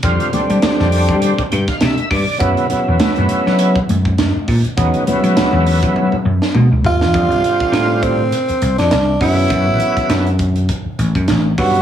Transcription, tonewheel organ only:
X:1
M:4/4
L:1/16
Q:"Swing 16ths" 1/4=101
K:Amix
V:1 name="Tonewheel organ"
[D,G,=C=F]2 [D,G,CD]8 g =f e2 d2 | [C,F,B,E]2 [C,F,B,E]8 z6 | [C,F,B,_E]2 [C,F,B,=E]8 z6 | [D,G,=C=F]8 z6 [^C,^F,B,E]2- |
[C,F,B,E]6 z8 [C,F,B,E]2 |]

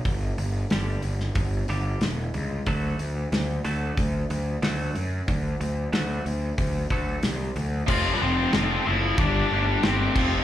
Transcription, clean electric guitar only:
X:1
M:4/4
L:1/8
Q:1/4=92
K:Dmix
V:1 name="Clean electric guitar" clef=bass
[G,,D,] [G,,D,] [G,,D,G,] [G,,D,] [G,,D,] [G,,D,G,] [G,,D,] [G,,D,] | [D,F,A,] [D,F,] [D,F,] [D,F,A,] [D,F,] [D,F,] [D,F,A,] [D,F,] | [D,F,] [D,F,] [D,F,A,] [D,F,] [D,F,] [D,F,A,] [D,F,] [D,F,] | z8 |]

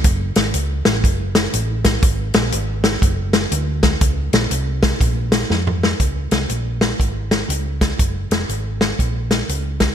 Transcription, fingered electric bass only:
X:1
M:4/4
L:1/8
Q:"Swing" 1/4=121
K:Gblyd
V:1 name="Fingered electric bass" clef=bass
G,,, A,,, D,, =A,,, G,,,2 A,,,2 | A,,, B,,, A,,,2 G,,,2 =D,,2 | D,, B,,, C,,2 B,,,2 F,,2 | D,, C,, B,,,2 A,,,2 D,,2 |
G,,, F,,, A,,,2 B,,,2 D,,2 |]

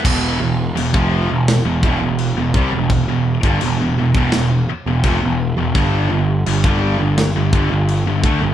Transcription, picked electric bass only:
X:1
M:4/4
L:1/16
Q:1/4=84
K:Em
V:1 name="Picked electric bass" clef=bass
E,,,2 E,,,2 E,,, =F,,,2 E,,,2 E,,, E,,, E,,,2 E,,, C,, E,,,- | E,,, E,,,2 G,,, E,,, E,,, E,,, E,,, E,,,2 z E,,, =F,,, E,,,2 E,,, | G,,,2 G,,,2 G,,, G,,,2 G,,,2 G,,, G,,, G,,,2 G,,, D,, G,,, |]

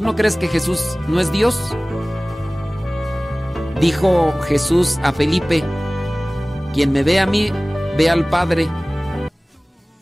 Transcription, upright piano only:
X:1
M:4/4
L:1/16
Q:"Swing" 1/4=129
K:G
V:1 name="Upright piano"
[B,EGe]4 z8 z2 [B,EGA] z | [A,EG^c]4 z8 z2 [A,EGc] z | [A,D=F^Fc]4 z8 z2 [A,DFc] z | [B,DGd]4 z8 z2 [B,DGB] z |
[B,DFG]4 z8 z2 [B,DG] z |]
V:2 name="Upright piano" clef=bass
E,6 z8 z2 | A,,6 z8 z2 | D,6 z8 z2 | G,,6 z8 z2 |
G,,6 z8 z2 |]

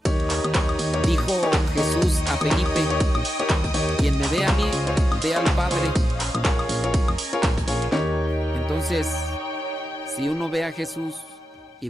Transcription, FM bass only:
X:1
M:4/4
L:1/16
Q:"Swing 16ths" 1/4=122
K:Ebmix
V:1 name="FM bass" clef=bass
E,,3 E,,3 E,,3 B,,, z2 E,,2 E,,2 | E,,3 E,,3 E,,3 B,,, z2 E,,2 E,,2 | D,,3 D,,3 D,,3 A,,, z2 D,,2 D,,2 | B,,,3 B,,,3 B,,,3 F,,, z2 B,,,2 B,,,2 |
E,,12 z4 | z16 |]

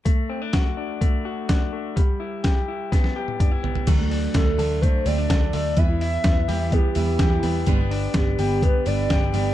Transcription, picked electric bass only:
X:1
M:4/4
L:1/16
Q:1/4=126
K:Dmix
V:1 name="Picked electric bass" clef=bass
z16 | z16 | D,,4 D,,2 D,,3 z D,,2 D,,2 D,,2 | E,,4 E,,2 E,,3 z E,,2 E,,2 E,,2 |
G,,,4 G,,,2 G,,,3 z G,,,2 G,,,2 G,,,2 |]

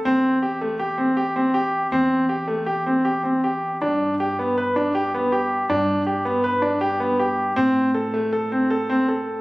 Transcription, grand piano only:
X:1
M:5/4
L:1/8
Q:1/4=160
K:G
V:1 name="Grand piano"
C2 G A, G C G C G2 | C2 G A, G C G C G2 | D2 G B, B D G B, G2 | D2 G B, B D G B, G2 |
C2 A A, A C A C A2 |]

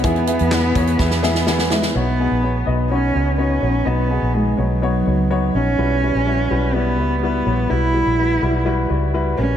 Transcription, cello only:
X:1
M:4/4
L:1/8
Q:1/4=125
K:E
V:1 name="Cello"
B,6- B, G, | [K:B] B,3 z C2 C2 | B,2 G, F,4 C- | C4 B,2 B,2 |
E4 z3 C |]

